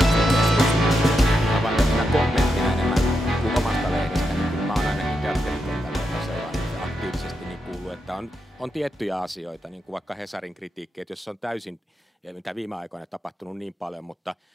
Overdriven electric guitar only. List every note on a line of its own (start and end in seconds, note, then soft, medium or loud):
0.00 1.16 A2 loud
0.00 1.17 E3 loud
0.00 1.18 A3 loud
0.00 1.18 C#4 loud
0.05 1.19 A4 loud
1.18 2.05 A2 medium
1.18 2.06 E3 loud
1.18 2.07 A3 loud
1.18 2.07 C#4 medium
1.24 2.08 A4 medium
2.06 3.23 E2 medium
2.06 3.24 B2 medium
2.06 3.25 E3 medium
2.06 3.25 B3 medium
2.10 3.25 E4 medium
2.10 3.26 G#4 medium
3.28 3.56 B2 medium
3.28 3.56 E3 medium
3.28 3.56 B3 medium
3.28 3.55 E4 medium
3.28 3.54 G#4 medium
3.32 3.56 E2 medium
3.56 4.73 G2 medium
3.56 4.73 D3 medium
3.56 4.74 G3 loud
3.56 4.75 B3 medium
3.61 4.75 D4 loud
3.61 4.76 G4 loud
4.74 5.92 D3 medium
4.74 5.93 A3 medium
4.74 5.94 D4 medium
4.79 5.94 F#4 loud
5.92 6.81 A2 medium
5.92 6.82 E3 loud
5.92 6.83 A3 loud
5.97 6.84 C#4 loud
5.97 6.84 E4 loud
6.83 8.01 E2 medium
6.83 8.02 B2 medium
6.83 8.03 E3 medium
6.83 8.03 G#3 medium
6.87 8.02 B3 medium
6.87 8.01 E4 medium
8.02 8.33 B2 medium
8.02 8.33 E3 medium
8.02 8.33 G#3 medium
8.02 8.32 B3 medium
8.02 8.31 E4 medium
8.07 8.31 E2 medium
8.32 9.51 G2 medium
8.32 9.51 D3 medium
8.32 9.52 G3 medium
8.32 9.52 B3 medium
8.32 9.53 D4 loud
8.36 9.53 G4 loud
9.53 10.72 D3 medium
9.53 10.72 A3 medium
9.53 10.73 D4 medium
9.58 10.74 F#4 loud